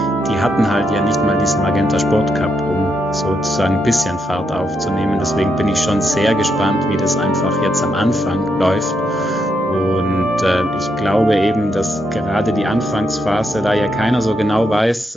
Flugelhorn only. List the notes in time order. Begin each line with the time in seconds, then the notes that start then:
Already playing: E4
0.21 G4
0.67 F4
1.58 D4
2.49 D4
3.85 D4
4.76 F4
5.20 G4
6.08 A4
7.23 A#4
7.45 C5
8.36 A#4
8.82 C5
9.73 D5
11.12 F5
12.03 F4
12.49 G4
13.41 A4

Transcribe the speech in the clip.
die hatten halt ja nicht mal diesen Magenta Sport Cup, um sozusagen ein bisschen Fahrt aufzunehmen. Deswegen bin ich schon sehr gespannt, wie das einfach jetzt am Anfang läuft. Und äh, ich glaube eben, dass gerade die Anfangsphase, da ja keiner so genau weiß,